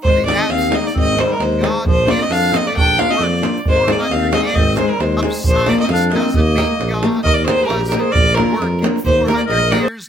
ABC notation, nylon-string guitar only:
X:1
M:2/4
L:1/8
Q:1/4=134
K:Eb
V:1 name="Nylon-string guitar"
z [E,A,CE] z [E,A,CE] | z [E,A,CE] z [E,A,CE] | z [F,B,DF] z [F,B,DF] | z [F,B,DF] z [F,B,DF] |
z [A,CEA] z [A,CEA] | z [A,CEA] z [A,CEA] | z [B,DFB] z [B,DFB] | z [B,EGB] z [B,EGB] |
z [B,EGB] z [B,EGB] | z [B,DFB] z [B,DFB] | z [B,EGB] z [B,EGB] |]